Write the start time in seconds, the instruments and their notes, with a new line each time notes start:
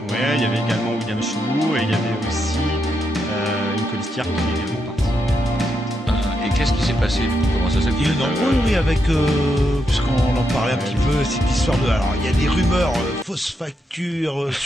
0.08 bass clarinet A#2, string section G#3 A#3 C4 D4 F4, closed hi-hat
0.39 closed hi-hat
0.56 closed hi-hat
0.70 cross-stick, snare, closed hi-hat
1.01 closed hi-hat
1.16 string section G#3 A#3 C4 D4 F4
1.31 string section G#3 A#3 C4 D4 F4, closed hi-hat
1.61 closed hi-hat
1.79 bass clarinet G#2, closed hi-hat
1.93 bass clarinet A#2, cross-stick, snare, closed hi-hat
2.22 bass clarinet D#2, string section G3 A#3 D4 D#4 G4, closed hi-hat
2.53 string section G3 A#3 D4 D#4 G4, closed hi-hat
2.83 string section G3 A#3 D4 D#4 G4, closed hi-hat
3.01 closed hi-hat
3.14 string section G3 A#3 D4 D#4 G4, cross-stick, snare, closed hi-hat
3.46 closed hi-hat
3.78 closed hi-hat
4.06 closed hi-hat
4.23 bass clarinet F2, string section G3 A#3 D4 D#4 G4, closed hi-hat
4.37 bass clarinet D#2, cross-stick, snare, closed hi-hat
4.56 closed hi-hat
4.67 bass clarinet B2, closed hi-hat
4.98 bass clarinet A#2, string section G#3 A#3 C4 D4 F4, kick, closed hi-hat, shaker
5.28 kick, closed hi-hat, shaker
5.46 closed hi-hat, shaker
5.59 cross-stick, snare, closed hi-hat, shaker
5.91 closed hi-hat, shaker
6.06 string section G#3 A#3 C4 D4 F4, kick, shaker
6.20 string section G#3 A#3 C4 D4 F4, closed hi-hat, shaker
6.51 kick, closed hi-hat, shaker
6.68 bass clarinet G#2, kick, closed hi-hat, shaker
6.82 bass clarinet A#2, cross-stick, snare, closed hi-hat, shaker
6.99 kick
7.12 bass clarinet D#2, string section G3 A#3 D4 D#4 G4, closed hi-hat, shaker
7.30 shaker
7.43 string section G3 A#3 D4 D#4 G4, kick, closed hi-hat, shaker
7.73 string section G3 A#3 D4 D#4 G4, kick, closed hi-hat, shaker
7.90 closed hi-hat, shaker
8.04 string section G3 A#3 D4 D#4 G4, cross-stick, snare, closed hi-hat, shaker
8.35 closed hi-hat, shaker
8.52 kick, shaker
8.66 kick, closed hi-hat, shaker
8.83 kick
8.96 kick, closed hi-hat, shaker
9.13 bass clarinet F2, string section G3 A#3 D4 D#4 G4, closed hi-hat, shaker
9.27 bass clarinet D#2, cross-stick, snare, closed hi-hat, shaker
9.57 bass clarinet B2, kick, closed hi-hat, shaker
9.75 shaker
9.88 bass clarinet A#2, string section G#3 A#3 C4 D4 F4, kick, closed hi-hat, shaker
10.18 kick, closed hi-hat, shaker
10.35 closed hi-hat, shaker
10.49 cross-stick, snare, closed hi-hat, shaker
10.80 closed hi-hat, shaker
10.96 string section G#3 A#3 C4 D4 F4, kick, shaker
11.10 string section G#3 A#3 C4 D4 F4, closed hi-hat, shaker
11.41 kick, closed hi-hat, shaker
11.58 bass clarinet G#2, kick, closed hi-hat, shaker
11.72 bass clarinet A#2, cross-stick, snare, closed hi-hat, shaker
11.88 kick
12.01 bass clarinet D#2, string section G3 A#3 D4 D#4 G4, closed hi-hat, shaker
12.19 shaker
12.32 string section G3 A#3 D4 D#4 G4, kick, closed hi-hat, shaker
12.62 string section G3 A#3 D4 D#4 G4, kick, closed hi-hat, shaker
12.80 closed hi-hat, shaker
12.93 string section G3 A#3 D4 D#4 G4, cross-stick, snare, closed hi-hat, shaker